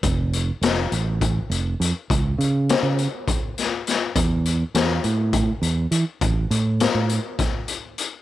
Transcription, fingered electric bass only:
\new Staff \with { instrumentName = "Fingered electric bass" } { \clef bass \time 7/8 \key e \dorian \tempo 4 = 102 f,,4 f,,8 a,,4 f,,8 f,16 r16 | cis,8 cis8. cis8 r4. r16 | e,4 e,8 a,4 e,8 e16 r16 | a,,8 a,8. a,8 r4. r16 | }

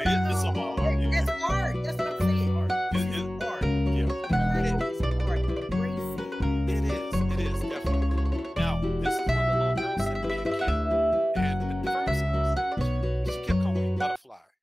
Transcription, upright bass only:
\new Staff \with { instrumentName = "Upright bass" } { \clef bass \time 6/8 \key fis \phrygian \tempo 4. = 85 fis,4. cis,4. | b,,4. fis,4. | fis,,4. cis,4. | e,,4. b,,4. |
fis,,4. cis,4. | fis,,4. cis,4. | e,,4. b,,4. | g,,4. d,4. |
fis,,4. cis,4. | b,,4. fis,4. | }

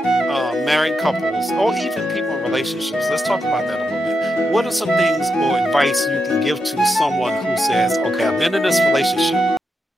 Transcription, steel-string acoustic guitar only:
\new Staff \with { instrumentName = "Steel-string acoustic guitar" } { \time 6/8 \key e \major \tempo 4. = 125 <b, fis b e' fis' b'>8 <b e' fis' b'>8 <b e' fis' b'>8 <b dis' fis' b'>8 <b dis' fis' b'>8 <dis' fis' b'>8 | <e fis b e' fis'>8 <b e' fis'>8 <fis b e' fis'>8 <e fis b e' fis'>8 <fis b e' fis'>8 <b e' fis'>8 | <a, e a cis' e'>8 <a cis' e'>8 <e a cis' e'>8 <a, e a cis' e'>8 <e a cis' e'>8 <a cis' e'>8 | <b, dis a b fis'>8 <a b fis'>8 <dis a b fis'>8 <b, dis a b fis'>8 <dis a b fis'>8 <a b fis'>8 |
<e gis b e'>8 <gis b e'>8 <e gis b e'>8 <e gis b e'>8 <e gis b e'>8 <gis b e'>8 | <e fis b e' fis'>8 <b e' fis'>8 <fis b e' fis'>8 <e fis b e' fis'>8 <fis b e' fis'>8 <b e' fis'>8 | <b dis' fis' cis''>8 <dis' fis' cis''>8 <b dis' fis' cis''>8 <b dis' fis' cis''>8 <b dis' fis' cis''>8 <dis' fis' cis''>8 | <fis a cis' a'>8 <a cis' a'>8 <fis a cis' a'>8 <fis a cis' a'>8 <fis a cis' a'>8 <a cis' a'>8 |
<b, fis b e' fis' b'>8 <b e' fis' b'>8 <b e' fis' b'>8 <b dis' fis' a'>8 <b dis' fis' a'>8 <dis' fis' a'>8 | <e fis b e' fis'>8 <b e' fis'>8 <fis b e' fis'>8 <e fis b e' fis'>8 <fis b e' fis'>8 <b e' fis'>8 | }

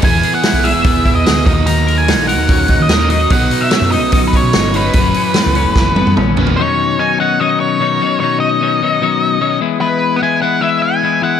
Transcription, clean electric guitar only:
\new Staff \with { instrumentName = "Clean electric guitar" } { \time 4/4 \key b \major \tempo 4 = 147 e8 gis'8 e'8 gis'8 b8 e'8 gis'8 dis8 | dis8 ais'8 dis'8 ais'8 cis'8 dis'8 ais'8 dis'8 | b,8 dis'8 cis'8 dis'8 fis8 cis'8 dis'8 cis'8 | fis,8 cis'8 b8 cis'8 e8 b8 cis'8 b8 |
<b, dis fis cis' dis'>4 <b, dis fis cis' dis'>8 <b, dis fis cis' dis'>8 <b, dis fis cis' dis'>4 <b, dis fis cis' dis'>8 <b, dis fis cis' dis'>8 | <b, dis fis cis' dis'>4 <b, dis fis cis' dis'>8 <b, dis fis cis' dis'>8 <b, dis fis cis' dis'>4 <b, dis fis cis' dis'>8 <e gis b e'>8 | <e gis b e'>4 <e gis b e'>8 <e gis b e'>8 <e gis b e'>4 <e gis b e'>8 <e gis b e'>8 | }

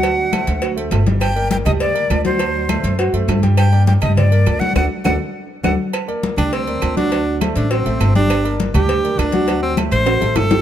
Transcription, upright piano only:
\new Staff \with { instrumentName = "Upright piano" } { \time 4/4 \key g \minor \tempo 4 = 203 <fis fis' fis''>4 <a a' c''>4 <fis fis' fis''>8 <a a' c''>4 <g g' g''>8~ | <g g' g''>8 <bes bes' d''>4 <g g' g''>4 <bes bes' d''>4 <fis fis' fis''>8 | <fis fis' fis''>4 <a a' c''>4 <fis fis' fis''>8 <a a' c''>4 <g g' g''>8~ | <g g' g''>8 <bes bes' d''>4 <g g' g''>4 <bes bes' d''>4 <fis fis' fis''>8 |
<d' fis' a'>8 r8 <d' fis' a'>8 r4. <d' fis' a'>8 r8 | r8 <bes bes' d''>4 <g g' g''>4 <bes bes' d''>4 <fis fis' fis''>8 | <fis fis' fis''>4 <a a' c''>4 <fis fis' fis''>8 <a a' c''>4 <g g' g''>8~ | <g g' g''>8 <bes bes' d''>4 <g g' g''>4 <bes bes' d''>4 <fis fis' fis''>8 |
<fis fis' fis''>4 <a a' c''>4 <fis fis' fis''>8 <a a' c''>4 <g g' g''>8 | }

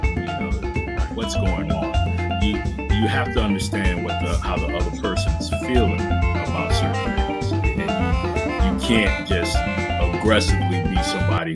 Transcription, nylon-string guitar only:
\new Staff \with { instrumentName = "Nylon-string guitar" } { \time 4/4 \key f \major \tempo 4 = 126 r16 a8 c'8 f'8 r8 c'8 bes8 d'8 e'16 | r16 a8 c'8 f'8 d'8 c'8 bes8 d'8 e'16 | r16 a8 c'8 f'8 d'8 c'8 bes8 d'8 e'16 | r16 a8 c'8 f'8 d'8 c'8 bes8 d'8 e'16 |
r16 a8 c'8 f'8 d'8 c'8 bes8 d'8 e'16 | r8. c'8 f'8 d'8 c'8 bes8 d'8 e'16 | }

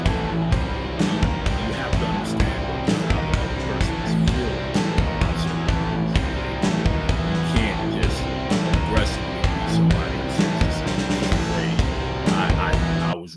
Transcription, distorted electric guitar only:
\new Staff \with { instrumentName = "Distorted electric guitar" } { \clef bass \time 4/4 \key a \minor \tempo 4 = 128 <a, e a>8 <a, e>8 <c g c'>4 <a, e a>8 <dis bes dis'>8 <c g c'>4 | <a, e a>8 <a, e>8 <c g c'>4 <a, e a>8 <dis bes dis'>8 <c g c'>4 | <a, e a>8 <a, e>8 <c g c'>4 <a, e a>8 <dis bes dis'>8 <e b e'>4 | <a, e a>8 <a, e>8 <c g c'>4 <a, e a>8 <dis bes dis'>8 <e b e'>4 |
<a, e a>8 <a, e>8 <c g c'>4 <a, e a>8 <dis bes dis'>8 <c g c'>4 | <a, e a>8 <a, e>8 <c g c'>4 <a, e a>8 <dis bes dis'>8 <c g c'>4 | <a, e a>8 <a, e>8 <c g c'>4 <a, e a>8 <dis bes dis'>8 <e b e'>4 | }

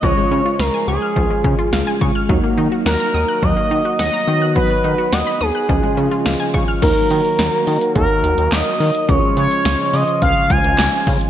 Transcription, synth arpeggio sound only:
\new Staff \with { instrumentName = "Synth arpeggio sound" } { \time 4/4 \key ees \minor \tempo 4 = 106 f16 aes16 des'16 f'16 f''16 aes''16 des'''16 f'''16 f16 aes16 des'16 f'16 f''16 aes''16 des'''16 f'''16 | ges16 bes16 ees'16 ges'16 ges''16 bes''16 ees'''16 ges'''16 ges16 bes16 ees'16 ges'16 ges''16 bes''16 dis'''16 fis'''16 | fis16 b16 dis'16 fis'16 fis''16 b''16 dis'''16 fis'''16 f16 aes16 des'16 f'16 f''16 aes''16 des'''16 f'''16 | r1 |
r1 | }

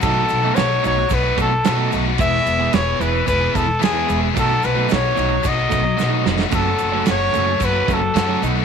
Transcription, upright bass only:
\new Staff \with { instrumentName = "Upright bass" } { \clef bass \time 4/4 \key fis \dorian \tempo 4 = 111 b,,8 b,,8 b,,8 b,,8 b,,8 b,,8 b,8 b,,8 | e,,8 e,,8 e,,8 e,,8 e,,8 e,,8 e,8 e,,8 | b,,8 b,,8 b,,8 b,,8 b,,8 b,,8 b,8 eis,,8 | fis,,8 fis,,8 fis,,8 fis,,8 fis,,8 fis,,8 fis,8 b,,8 | }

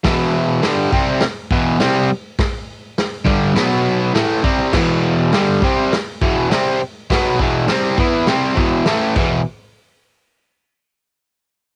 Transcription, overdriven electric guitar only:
\new Staff \with { instrumentName = "Overdriven electric guitar" } { \clef bass \time 4/4 \key e \minor \tempo 4 = 102 <e, b, e>4 <g, d g>8 <c g c'>8 r8 <e, b, e>8 <c g c'>8 r8 | r4. <g, d g>8 <b, fis b>4 <a, e a>8 <c g c'>8 | <e, b, e>4 <g, d g>8 <c g c'>8 r8 <e, b, e>8 <c g c'>8 r8 | <b, fis b>8 <e, b, e>8 <c g c'>8 <e b e'>8 <c g c'>8 <e, b, e>8 <a, e a>8 <e, b, e>8 |
r1 | }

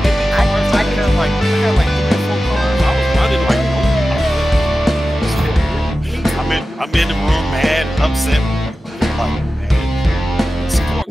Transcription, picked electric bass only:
\new Staff \with { instrumentName = "Picked electric bass" } { \clef bass \time 4/4 \key g \lydian \tempo 4 = 87 g,,8 g,,8 g,,8 g,,8 g,8 d,8 g,8 b,,8 | c,8 c,8 c,8 c,8 d,,8 d,,8 d,8 a,,8 | d,,8 d,,8 f,,8 r8 g,,8 f,,4 c,8 | a,,8 r8 d,,8 d,,8 c,8 f,,4 d,,8 | }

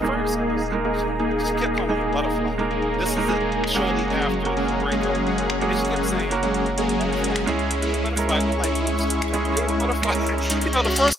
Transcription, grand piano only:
\new Staff \with { instrumentName = "Grand piano" } { \time 4/4 \key dis \phrygian \tempo 4 = 129 <gis ais dis' gis'>4. <gis ais dis' ais'>2~ <gis ais dis' ais'>8 | <gis ais dis' gis'>16 r4 r16 <gis ais dis' ais'>4~ <gis ais dis' ais'>16 <gis ais dis' ais'>16 <gis ais dis' gis'>4 | <ais cis' fis' gis'>4. <ais cis' fis' ais'>2~ <ais cis' fis' ais'>8 | <ais cis' fis' gis'>16 r4 r16 <ais cis' fis' ais'>2~ <ais cis' fis' ais'>8 |
<gis cis' e' gis'>4. <gis cis' e' ais'>2~ <gis cis' e' ais'>8 | <gis cis' e' gis'>16 r4 r16 <gis cis' e' ais'>2~ <gis cis' e' ais'>8 | }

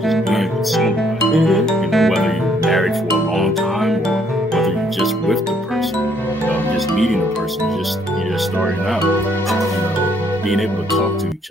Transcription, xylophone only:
\new Staff \with { instrumentName = "Xylophone" } { \time 4/4 \key bes \lydian \tempo 4 = 127 r8 a''8 r8 g''8 r8 c'''8 r8 bes''8 | r8 a''8 r8 g''8 r8 c'''8 r8 bes''8 | r8 a''8 r8 g''8 r8 c'''8 r8 bes''8 | r8 ces'''8 r8 a''8 r8 d'''8 r8 c'''8 |
\key g \lydian b''8 r8 a''8 r4. cis'''8 r8 | b''8 r8 a''8 r4. cis'''8 r8 | }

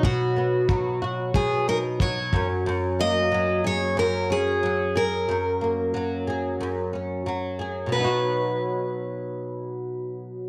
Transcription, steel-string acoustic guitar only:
\new Staff \with { instrumentName = "Steel-string acoustic guitar" } { \time 4/4 \key b \major \tempo 4 = 91 fis'2 gis'8 ais'8 cis''8. r16 | r8 dis''4 cis''8 ais'8 gis'4 ais'8~ | ais'2. r4 | b'1 | }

